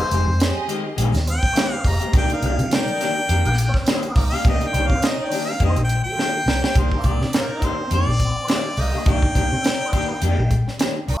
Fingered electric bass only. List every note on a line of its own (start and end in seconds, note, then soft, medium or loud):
0.12 0.25 F1 medium
0.27 0.51 F2 medium
0.98 1.11 A#1 medium
1.13 1.38 D#2 medium
1.85 1.98 F1 loud
2.14 2.27 C2 medium
2.42 2.56 C2 medium
2.59 2.83 C3 loud
3.29 3.43 F2 medium
3.46 3.70 A#1 medium
4.16 4.29 C2 medium
4.45 4.58 C2 loud
4.74 4.87 C2 loud
4.90 5.14 C3 medium
5.60 5.74 F2 loud
5.76 6.00 A#1 medium
6.46 6.60 C2 medium
6.76 6.89 C2 medium
7.05 7.18 C2 medium
7.20 7.45 C3 medium
7.91 8.04 F2 medium
8.07 8.31 A#1 medium
8.77 8.91 C2 medium
9.06 9.20 C2 medium
9.36 9.49 C2 medium
9.52 9.76 C3 medium
10.22 10.35 F2 medium
10.38 10.62 A#1 medium
11.08 11.17 C2 loud